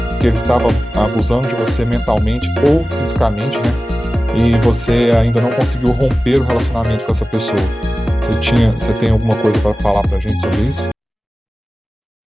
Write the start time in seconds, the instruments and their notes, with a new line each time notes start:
Already playing: grand piano A#3 F4 G#4 A#4 D#5, analog synth pad F5 F6
0.10 fm bass A#1, closed hi-hat, tambourine, shaker
0.21 grand piano A#3 F4 G#4 A#4 C#5, kick, tambourine, shaker
0.35 grand piano A#3 F4 G#4 A#4 C#5, shaker
0.45 fm bass D#2, open hi-hat, tambourine, shaker
0.59 fm bass A#1, grand piano A#3 F4 G#4 A#4 C#5, closed hi-hat, tambourine, shaker
0.69 kick, snare, tambourine, shaker
0.84 closed hi-hat
0.94 fm bass A#1, grand piano A#3 F4 F#4 A#4 C#5, open hi-hat, tambourine, shaker
1.09 closed hi-hat, tambourine, shaker
1.19 fm bass A#1, kick, tambourine, shaker
1.33 closed hi-hat
1.43 grand piano A#3 F4 F#4 A#4 C#5, open hi-hat, tambourine, shaker
1.58 grand piano A#3 F4 F#4 A#4 C#5, closed hi-hat, tambourine, shaker
1.68 kick, snare, tambourine, shaker
1.83 closed hi-hat, shaker
1.93 fm bass A#1, open hi-hat, tambourine, shaker
2.07 fm bass A#1, closed hi-hat, tambourine, shaker
2.17 kick, tambourine, shaker
2.32 shaker
2.42 fm bass F2, open hi-hat, tambourine, shaker
2.56 grand piano A#3 F4 F#4 A#4 C#5, closed hi-hat, tambourine, shaker
2.66 kick, snare, shaker
2.81 closed hi-hat
2.91 grand piano A#3 F4 G#4 A#4 C#5, open hi-hat, tambourine, shaker
3.05 fm bass A#1, closed hi-hat, tambourine, shaker
3.15 fm bass A#1, kick, tambourine, shaker
3.30 closed hi-hat
3.40 grand piano A#3 F4 G#4 A#4 C#5, open hi-hat, tambourine, shaker
3.54 grand piano A#3 F4 G#4 A#4 D#5, closed hi-hat, tambourine, shaker
3.64 kick, snare, shaker
3.79 closed hi-hat, shaker
3.89 fm bass A#1, open hi-hat, tambourine, shaker
4.04 fm bass A#1, closed hi-hat, tambourine, shaker
4.14 grand piano A#3 F4 G#4 A#4 C#5, kick, tambourine, shaker
4.28 grand piano A#3 F4 G#4 A#4 C#5, shaker
4.39 fm bass D#2, open hi-hat, tambourine, shaker
4.53 fm bass A#1, grand piano A#3 F4 G#4 A#4 C#5, closed hi-hat, tambourine, shaker
4.63 kick, snare, tambourine, shaker
4.78 closed hi-hat
4.88 fm bass G#1, grand piano G#3 F#4 G#4 C5 D#5, open hi-hat, tambourine, shaker
5.02 closed hi-hat, tambourine, shaker
5.12 fm bass G#1, kick, tambourine, shaker
5.27 closed hi-hat, shaker
5.37 grand piano G#3 F#4 G#4 C5 D#5, open hi-hat, tambourine, shaker
5.51 grand piano G#3 F#4 G#4 C5 D#5, closed hi-hat, tambourine, shaker
5.61 kick, snare, tambourine, shaker
5.76 closed hi-hat, shaker
5.86 fm bass G#1, open hi-hat, tambourine, shaker
6.01 fm bass G#1, closed hi-hat, tambourine, shaker
6.10 kick, snare, tambourine, shaker
6.25 closed hi-hat, shaker
6.35 fm bass D#2, open hi-hat, tambourine, shaker
6.50 grand piano G#3 F#4 G#4 C5 D#5, closed hi-hat, tambourine, shaker
6.60 kick, snare, tambourine, shaker
6.74 closed hi-hat, shaker
6.84 grand piano F#4 G#4 C5 D#5, open hi-hat, tambourine, shaker
6.99 closed hi-hat, tambourine, shaker
7.09 fm bass A#1, analog synth pad G#5 G#6, kick, tambourine, shaker
7.23 closed hi-hat
7.33 grand piano A#3 F4 G#4 A#4 C#5, open hi-hat, tambourine, shaker
7.48 grand piano A#3 F4 G#4 A#4 D#5, closed hi-hat, tambourine, shaker
7.58 kick, snare, tambourine, shaker
7.73 closed hi-hat, shaker
7.83 fm bass A#1, open hi-hat, tambourine, shaker
7.97 fm bass A#1, closed hi-hat, tambourine, shaker
8.07 grand piano A#3 F4 G#4 A#4 C#5, kick, tambourine, shaker
8.22 grand piano A#3 F4 G#4 A#4 C#5, shaker
8.32 fm bass D#2, open hi-hat, tambourine, shaker
8.46 fm bass A#1, grand piano A#3 F4 G#4 A#4 C#5, closed hi-hat, tambourine, shaker
8.56 kick, snare, tambourine, shaker
8.71 closed hi-hat
8.81 fm bass A#1, grand piano A#3 F4 F#4 A#4 C#5, open hi-hat, tambourine, shaker
8.95 closed hi-hat, tambourine, shaker
9.06 fm bass A#1, kick, tambourine, shaker
9.20 closed hi-hat
9.30 grand piano A#3 F4 F#4 A#4 C#5, open hi-hat, tambourine, shaker
9.45 grand piano A#3 F4 F#4 A#4 C#5, closed hi-hat, tambourine, shaker
9.55 kick, snare, tambourine, shaker
9.69 closed hi-hat, shaker
9.80 fm bass A#1, open hi-hat, tambourine, shaker
9.93 fm bass A#1, closed hi-hat, tambourine, shaker
10.04 kick, tambourine, shaker
10.19 shaker
10.29 fm bass F2, open hi-hat, tambourine, shaker
10.43 grand piano A#3 F4 F#4 A#4 C#5, closed hi-hat, tambourine, shaker
10.53 kick, snare, tambourine, shaker
10.68 closed hi-hat
10.78 grand piano A#3 F4 G#4 A#4 C#5, open hi-hat, tambourine, shaker